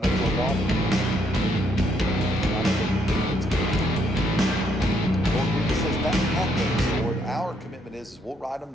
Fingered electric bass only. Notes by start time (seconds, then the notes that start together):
0.04 B0
0.26 E1
0.47 B0
0.70 A1
0.91 B0
1.14 B0
1.34 A1
1.55 B0
1.78 B0
2.00 B0
2.44 D1
2.65 B0
2.86 B0
3.08 D1
3.29 B0
3.52 B0
3.74 E1
3.95 B0
4.17 A1
4.37 B0
4.60 B0
4.82 A1
5.04 B0
5.25 A1
5.69 D1
6.13 E1
6.57 D1
6.79 B0